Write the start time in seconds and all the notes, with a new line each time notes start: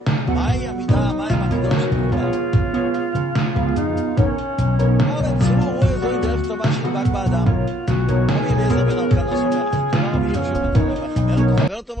0.06 snare, closed hi-hat
0.27 D2 B3 F#4 A4 F#5, closed hi-hat
0.48 kick, closed hi-hat
0.88 B1 B3 D#4 A#4 C#5, kick, closed hi-hat, cabasa
0.96 C#4
1.03 D#4
1.10 closed hi-hat
1.30 B1 F4, snare, closed hi-hat, cabasa
1.50 B1 B3 D#4 A#4 C#5, closed hi-hat, cabasa
1.71 F#4, snare, closed hi-hat, cabasa
1.91 B1, closed hi-hat
2.12 B1 B3 F4 G#4 C#5, closed hi-hat, cabasa
2.33 closed hi-hat, cabasa
2.53 kick, closed hi-hat, cabasa
2.73 B3 F4 G#4 C#5, closed hi-hat
2.94 closed hi-hat, cabasa
3.15 C#3, closed hi-hat, cabasa
3.35 snare, closed hi-hat, cabasa
3.55 C#2 B3 F4 G#4 F5, closed hi-hat
3.76 F2 D#4, closed hi-hat, cabasa
3.97 cabasa
4.16 B3 C#4 D#4 A#4 C#5, kick, closed hi-hat, cabasa
4.38 closed hi-hat
4.58 B1, closed hi-hat, cabasa
4.79 B1 B3 D#4 A#4 C#5, closed hi-hat, cabasa
5.00 snare, closed hi-hat, cabasa
5.20 B1, closed hi-hat
5.40 B1 F#3 B3 F4 A4 D5, kick, snare, closed hi-hat, cabasa
5.62 closed hi-hat, cabasa
5.82 F#4, kick, closed hi-hat, cabasa
6.02 B3 F#4 A4 D5, closed hi-hat
6.23 D2, closed hi-hat, cabasa
6.44 closed hi-hat, cabasa
6.64 snare, closed hi-hat, cabasa
6.84 B3 F#4 A4 F#5, closed hi-hat
7.05 kick, closed hi-hat, cabasa
7.26 B1, cabasa
7.46 B1 B3 D#4 F4 A#4 C#5, kick, closed hi-hat, cabasa
7.67 closed hi-hat
7.87 B1 F#4, snare, closed hi-hat, cabasa
8.08 B1 B3 D#4 A#4 C#5, closed hi-hat, cabasa
8.29 G#4, snare, closed hi-hat, cabasa
8.49 B1, closed hi-hat
8.69 B1 B3 F4 G#4 A#4 C#5, closed hi-hat, cabasa
8.90 closed hi-hat, cabasa
9.11 G#4, kick, closed hi-hat, cabasa
9.31 B3 F4 G#4 C#5, closed hi-hat
9.52 closed hi-hat, cabasa
9.73 C#3, closed hi-hat, cabasa
9.93 F4, snare, closed hi-hat, cabasa
10.13 C#2 B3 F4 G#4 F5, closed hi-hat
10.34 F2 C#4, closed hi-hat, cabasa
10.55 cabasa
10.74 B3 D#4 A#4 C#5, kick, closed hi-hat, cabasa
10.96 closed hi-hat
11.16 B1, closed hi-hat, cabasa
11.37 B1 B3 D#4 A#4 C#5, closed hi-hat, cabasa
11.57 snare, closed hi-hat, cabasa